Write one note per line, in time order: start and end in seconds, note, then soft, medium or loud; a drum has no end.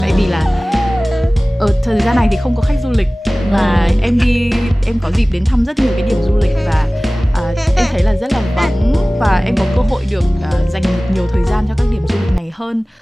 0.00 0.27 F#5 medium
0.09 0.58 D#2 medium
0.09 0.99 F#3 medium
0.09 0.99 C#4 medium
0.09 0.99 D#4 medium
0.09 1.00 F4 medium
0.09 1.00 A#4 medium
0.09 kick loud
0.09 closed hi-hat loud
0.09 crash medium
0.41 kick medium
0.41 closed hi-hat medium
0.61 muted fingered electric bass stroke soft
0.72 1.33 A#1 medium
0.72 snare loud
0.72 closed hi-hat medium
0.77 1.40 A#4 medium
1.05 closed hi-hat medium
1.24 kick medium
1.36 1.96 A#1 loud
1.36 1.90 C#5 medium
1.36 kick medium
1.36 closed hi-hat medium
1.67 kick medium
1.67 closed hi-hat medium
1.90 2.34 F5 loud
1.99 2.59 C2 medium
1.99 snare loud
1.99 closed hi-hat medium
2.19 kick medium
2.31 3.21 D#5 loud
2.31 closed hi-hat medium
2.63 3.11 B1 medium
2.63 kick loud
2.63 closed hi-hat loud
2.94 kick medium
2.94 closed hi-hat medium
3.13 muted fingered electric bass stroke soft
3.22 3.85 F#1 medium
3.22 3.26 D#5 medium
3.22 closed hi-hat medium
3.27 3.59 C#5 medium
3.27 snare loud
3.56 4.03 A3 medium
3.56 4.04 C#4 medium
3.56 3.65 D4 soft
3.56 4.04 F#4 medium
3.56 4.04 B4 medium
3.56 4.49 B4 medium
3.56 closed hi-hat medium
3.63 4.07 D#4 medium
3.76 kick medium
3.89 4.49 F#1 loud
3.89 kick medium
3.89 closed hi-hat medium
4.20 kick medium
4.20 closed hi-hat medium
4.52 5.12 F#1 medium
4.52 snare loud
4.52 closed hi-hat loud
4.71 kick loud
4.83 closed hi-hat medium
5.15 5.63 C#2 medium
5.15 kick loud
5.15 closed hi-hat loud
5.46 kick medium
5.46 closed hi-hat medium
5.65 muted fingered electric bass stroke soft
5.77 6.38 G#1 medium
5.77 6.38 C5 medium
5.77 snare loud
5.77 closed hi-hat medium
6.09 6.99 G#3 medium
6.09 6.99 C#4 medium
6.09 7.00 D#4 medium
6.09 7.00 F4 medium
6.09 6.18 B4 medium
6.09 closed hi-hat medium
6.17 7.03 G#4 medium
6.29 kick medium
6.41 7.01 G#1 loud
6.41 6.94 C#5 loud
6.41 kick medium
6.41 closed hi-hat medium
6.72 kick medium
6.72 closed hi-hat medium
6.92 7.38 D#5 loud
7.04 7.36 A#1 medium
7.04 snare loud
7.04 closed hi-hat medium
7.23 kick loud
7.35 7.66 G#1 medium
7.35 7.51 C5 loud
7.35 closed hi-hat medium
7.67 8.16 F1 loud
7.67 8.33 C#5 loud
7.67 kick loud
7.67 closed hi-hat medium
7.98 kick medium
7.98 closed hi-hat medium
8.19 muted fingered electric bass stroke soft
8.30 8.91 B1 medium
8.30 8.82 D#5 medium
8.30 snare loud
8.30 closed hi-hat medium
8.61 8.86 G#3 medium
8.61 8.86 C4 medium
8.61 8.86 D4 medium
8.61 8.86 F4 medium
8.61 8.86 A#4 medium
8.61 closed hi-hat medium
8.80 9.84 D5 medium
8.80 kick medium
8.93 9.54 A#1 loud
8.93 9.33 G#3 medium
8.93 9.33 C4 medium
8.93 9.33 D4 medium
8.93 9.33 F4 medium
8.93 9.34 A#4 medium
8.93 kick loud
8.93 closed hi-hat medium
9.25 kick medium
9.25 closed hi-hat medium
9.57 10.17 C2 medium
9.57 snare loud
9.57 closed hi-hat medium
9.76 kick loud
9.88 open hi-hat medium
10.08 closed hi-hat medium
10.20 10.80 D#2 medium
10.20 10.64 F#3 medium
10.20 10.65 C#4 soft
10.20 10.65 F4 medium
10.20 kick loud
10.20 closed hi-hat medium
10.51 10.85 C5 medium
10.51 kick medium
10.51 closed hi-hat medium
10.83 11.44 A#1 medium
10.83 11.13 C#5 medium
10.83 snare loud
10.83 closed hi-hat medium
11.16 11.32 A#4 medium
11.16 closed hi-hat medium
11.33 11.47 A#4 loud
11.33 kick medium
11.47 12.07 C#2 medium
11.47 11.54 F#4 loud
11.47 kick medium
11.47 closed hi-hat medium
11.78 12.05 G#4 medium
11.78 kick medium
11.78 closed hi-hat medium
12.04 12.10 A4 medium
12.09 12.38 F#2 medium
12.09 12.38 A#4 medium
12.09 snare loud
12.09 closed hi-hat medium
12.29 kick loud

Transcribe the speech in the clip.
Tại vì là ở thời gian này thì không có khách du lịch và à. em đi em có dịp đến thăm rất nhiều cái điểm du lịch và à, em thấy là rất là vắng và ừ. em có cơ hội được uh, dành nhiều thời gian cho các điểm du lịch này hơn